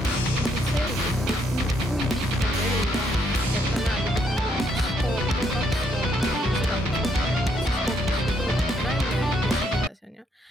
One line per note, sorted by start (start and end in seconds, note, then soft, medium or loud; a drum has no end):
0.05 0.15 B0 medium
0.05 0.15 B1 loud
0.05 kick loud
0.05 crash loud
0.15 0.25 B0 medium
0.15 0.24 B1 medium
0.26 0.35 B0 medium
0.26 0.36 B1 medium
0.36 0.45 B0 medium
0.36 0.46 B1 medium
0.45 0.55 B0 medium
0.45 0.56 B1 medium
0.45 snare loud
0.45 open hi-hat medium
0.57 0.66 B0 medium
0.57 0.66 B1 medium
0.68 0.76 B0 medium
0.68 0.77 B1 medium
0.77 0.87 C1 medium
0.77 0.87 C2 loud
0.77 kick loud
0.87 0.98 B0 medium
0.87 0.98 B1 medium
0.87 open hi-hat medium
0.98 1.08 E1 loud
0.98 1.08 E2 loud
1.09 1.27 B0 medium
1.09 1.25 B1 medium
1.28 1.38 B0 loud
1.28 1.38 B1 medium
1.28 snare loud
1.28 open hi-hat medium
1.39 1.58 B0 medium
1.39 1.55 B1 medium
1.59 1.69 B0 medium
1.59 1.70 B1 medium
1.70 1.80 B0 medium
1.70 1.80 B1 medium
1.70 kick loud
1.70 open hi-hat medium
1.81 2.00 B0 medium
1.81 1.97 B1 medium
2.01 2.10 B0 medium
2.01 2.10 B1 medium
2.10 2.20 B0 medium
2.10 2.22 B1 medium
2.10 snare loud
2.10 open hi-hat medium
2.21 2.31 B0 medium
2.21 2.32 B1 medium
2.31 2.41 B0 medium
2.31 2.43 B1 medium
2.42 2.52 C1 medium
2.42 2.52 C2 medium
2.42 kick loud
2.53 2.81 F#1 medium
2.53 2.83 F#2 loud
2.53 open hi-hat medium
2.83 2.93 B0 medium
2.83 2.93 B1 loud
2.83 kick loud
2.94 3.14 C1 medium
2.94 3.14 C2 medium
2.94 snare loud
2.94 open hi-hat medium
3.14 3.34 G1 medium
3.14 3.33 G2 loud
3.14 kick loud
3.34 3.45 B0 loud
3.34 3.43 B1 medium
3.34 kick loud
3.34 crash loud
3.34 crash medium
3.44 3.55 B0 medium
3.44 3.55 B1 medium
3.55 3.65 B0 medium
3.55 3.65 B1 medium
3.66 3.86 B0 medium
3.66 3.83 B1 medium
3.76 3.87 D5 medium
3.76 snare loud
3.76 crash medium
3.86 3.96 D1 medium
3.86 3.96 D2 medium
3.86 3.96 C5 medium
3.86 kick loud
3.96 4.06 B0 medium
3.96 4.05 B1 medium
3.96 4.07 E5 medium
4.06 4.17 B0 medium
4.06 4.14 B1 medium
4.06 4.18 F5 medium
4.16 4.36 B0 medium
4.16 4.33 B1 medium
4.16 4.27 F#5 medium
4.16 kick medium
4.16 crash medium
4.27 4.37 G5 medium
4.38 4.57 B0 medium
4.38 4.58 B1 loud
4.38 4.48 A5 loud
4.38 kick loud
4.49 4.59 G5 medium
4.59 4.69 B0 medium
4.59 4.68 B1 medium
4.59 4.68 F#5 medium
4.59 snare loud
4.59 crash medium
4.69 4.79 B0 medium
4.69 4.78 B1 medium
4.69 4.78 E5 medium
4.78 4.89 C1 loud
4.78 4.88 C2 medium
4.78 4.87 F#5 loud
4.78 kick loud
4.87 4.99 B0 medium
4.87 4.98 B1 medium
4.87 4.98 E5 medium
4.97 5.19 B0 medium
4.97 5.16 B1 medium
4.97 5.08 D5 medium
4.97 kick medium
5.02 crash medium
5.08 5.19 C5 medium
5.18 5.30 B0 medium
5.18 5.30 B1 medium
5.18 5.29 B4 medium
5.29 5.40 E1 medium
5.29 5.40 E2 loud
5.29 5.38 A4 medium
5.29 kick loud
5.38 5.51 B0 medium
5.38 5.51 B1 medium
5.38 5.49 B4 medium
5.42 snare loud
5.42 crash medium
5.51 5.61 B0 medium
5.51 5.62 B1 medium
5.51 5.61 C5 medium
5.62 5.72 B0 medium
5.62 5.72 B1 medium
5.62 5.72 D5 medium
5.72 5.82 B0 medium
5.72 5.82 B1 loud
5.72 5.83 D#5 medium
5.72 kick loud
5.83 6.02 B0 medium
5.83 5.99 B1 medium
5.83 5.93 D5 medium
5.83 crash medium
5.93 6.03 C5 medium
6.03 6.13 B0 medium
6.03 6.12 B1 medium
6.03 6.13 B4 medium
6.13 6.23 B0 medium
6.13 6.24 B1 medium
6.13 6.20 A4 medium
6.21 6.33 D1 loud
6.21 6.33 D2 loud
6.21 6.32 B4 loud
6.21 snare loud
6.21 crash medium
6.33 6.43 D4 soft
6.33 muted picked electric bass stroke soft
6.33 muted distorted electric guitar stroke medium
6.43 6.54 B0 medium
6.43 6.55 B1 medium
6.43 6.53 F#4 medium
6.53 6.64 B0 medium
6.53 6.64 B1 medium
6.53 6.63 B4 medium
6.60 6.74 D5 medium
6.60 kick loud
6.60 crash medium
6.65 6.74 B0 medium
6.65 6.74 B1 loud
6.75 6.85 B0 medium
6.75 6.84 B1 medium
6.85 6.95 B0 medium
6.85 6.94 B1 medium
6.93 7.15 B0 medium
6.93 7.12 B1 medium
6.93 7.04 E5 medium
7.04 7.15 D5 medium
7.04 snare loud
7.04 crash medium
7.14 7.25 D1 medium
7.14 7.25 D2 loud
7.14 7.25 F#5 medium
7.14 kick loud
7.24 7.36 B0 medium
7.24 7.35 B1 medium
7.24 7.34 E5 medium
7.34 7.47 B0 medium
7.34 7.46 B1 medium
7.34 7.45 F5 medium
7.47 7.66 B0 medium
7.47 7.63 B1 medium
7.47 7.57 F#5 loud
7.47 kick loud
7.47 crash medium
7.57 7.67 E5 loud
7.65 7.86 B0 loud
7.65 7.87 B1 medium
7.65 7.76 F#5 loud
7.65 kick loud
7.77 7.85 E5 medium
7.85 7.97 B0 medium
7.85 7.97 B1 medium
7.85 8.15 D5 medium
7.85 snare loud
7.85 crash medium
7.98 8.08 B0 medium
7.98 8.08 B1 medium
8.08 8.18 C1 loud
8.08 8.18 C2 medium
8.08 kick loud
8.18 8.28 B0 medium
8.18 8.28 B1 medium
8.18 8.28 C5 medium
8.28 8.48 B0 medium
8.28 8.45 B1 medium
8.28 8.38 B4 medium
8.28 kick medium
8.28 crash medium
8.39 8.49 C5 medium
8.48 8.58 B0 medium
8.48 8.60 B1 medium
8.48 8.59 D5 medium
8.59 8.69 E1 medium
8.59 8.69 E2 loud
8.59 8.69 D#5 medium
8.59 kick loud
8.69 8.79 B0 medium
8.69 8.79 B1 medium
8.69 8.77 D5 medium
8.69 snare loud
8.69 crash medium
8.78 8.90 B0 medium
8.78 8.89 B1 medium
8.78 8.84 C5 medium
8.84 8.91 D5 medium
8.90 9.00 B0 medium
8.90 9.00 B1 medium
8.90 9.01 E5 loud
9.00 9.10 B0 medium
9.00 9.10 B1 medium
9.00 9.13 C5 medium
9.00 kick loud
9.11 9.30 B0 medium
9.11 9.28 B1 medium
9.11 9.22 B4 medium
9.11 crash medium
9.21 9.31 D4 medium
9.32 9.41 B0 medium
9.32 9.41 B1 medium
9.32 9.42 F#4 medium
9.42 9.52 B0 medium
9.42 9.51 B1 medium
9.42 9.53 B4 medium
9.51 9.62 D1 loud
9.51 9.61 D2 medium
9.51 9.63 D5 medium
9.51 snare loud
9.51 crash medium
9.61 9.73 E5 medium
9.61 muted distorted electric guitar stroke soft
9.61 muted picked electric bass stroke soft
9.72 9.82 B0 medium
9.72 9.82 B1 medium
9.72 9.83 F#5 loud
9.83 9.87 B0 medium
9.83 9.87 B1 medium
9.83 9.87 D#5 loud